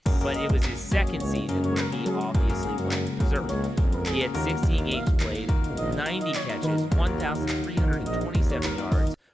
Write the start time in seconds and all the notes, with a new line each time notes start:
0.06 F#2 C#3 G#3 A#3 C#4 F#4 G#4 A#4, kick, closed hi-hat, crash
0.21 A#3 C#4 F#4 G#4 A#4, closed hi-hat
0.34 D#5, closed hi-hat
0.49 F#2, kick, closed hi-hat
0.63 clap, closed hi-hat
0.78 closed hi-hat
0.91 F#3 A#3 C#4 F#4 G#4 C#5, kick, closed hi-hat
1.07 closed hi-hat
1.20 C#2 C#5, closed hi-hat
1.35 closed hi-hat
1.49 F#2 A#3 C#4 F#4 G#4 A#4, closed hi-hat
1.64 C#5, closed hi-hat
1.77 A#4, clap, closed hi-hat
1.92 A#3 C#4 F#4 G#4 A#4, closed hi-hat
2.06 F#3 G#4, closed hi-hat
2.21 closed hi-hat
2.34 F#2 A#3 C#4 F#4 G#4 A#4, kick, closed hi-hat
2.49 A#3 C#4 F#4 G#4 A#4, closed hi-hat
2.63 G#4, closed hi-hat
2.78 F#2, closed hi-hat
2.91 clap, closed hi-hat
3.07 closed hi-hat
3.20 F#3 A#3 C#4 F#4 G#4 A#4, kick, closed hi-hat
3.36 closed hi-hat
3.49 C#2 C#5, closed hi-hat
3.64 closed hi-hat
3.77 F2 A#3 C#4 F#4 G#4 A#4, kick, closed hi-hat
3.92 A#4, closed hi-hat
4.06 G#4, clap, closed hi-hat
4.21 A#3 C#4 F#4 G#4 A#4, closed hi-hat
4.34 D#2 D#3 F#3 A#3 D#4 F4 F#4 A#4 F5, closed hi-hat
4.50 closed hi-hat
4.63 D#2, kick, closed hi-hat
4.78 A#3 D#4 F4 F#4 A#4, closed hi-hat
4.91 F5, closed hi-hat
5.07 D#2, kick, closed hi-hat
5.20 clap, closed hi-hat
5.35 closed hi-hat
5.49 D#3 A#3 D#4 F4 F#4 A#4, kick, closed hi-hat
5.64 closed hi-hat
5.77 A#1 D#5, closed hi-hat
5.92 closed hi-hat
6.06 A#3 D#4 F4 F#4 A#4, closed hi-hat
6.21 D#5, closed hi-hat
6.34 C#5, clap, closed hi-hat
6.49 A#3 D#4 F4 F#4 A#4, closed hi-hat
6.63 D#3 D#4 A#4, closed hi-hat
6.78 closed hi-hat
6.91 D#2 A#3 D#4 F4 F#4 A#4, kick, closed hi-hat
7.07 A#3 D#4 F4 F#4 A#4, closed hi-hat
7.20 A#4, closed hi-hat
7.35 D#2, closed hi-hat
7.49 clap, closed hi-hat
7.64 closed hi-hat
7.77 D#3 A#3 D#4 F4 F#4 A#4, kick, closed hi-hat
7.93 closed hi-hat
8.06 A#1 D#5, closed hi-hat
8.21 closed hi-hat
8.34 D#2 A#3 D#4 F4 F#4 A#4, kick, closed hi-hat
8.50 C#5, closed hi-hat
8.63 A#4, clap, closed hi-hat
8.78 A#3 D#4 F4 F#4 A#4, closed hi-hat
8.92 D#3 D#5, kick, open hi-hat
9.07 closed hi-hat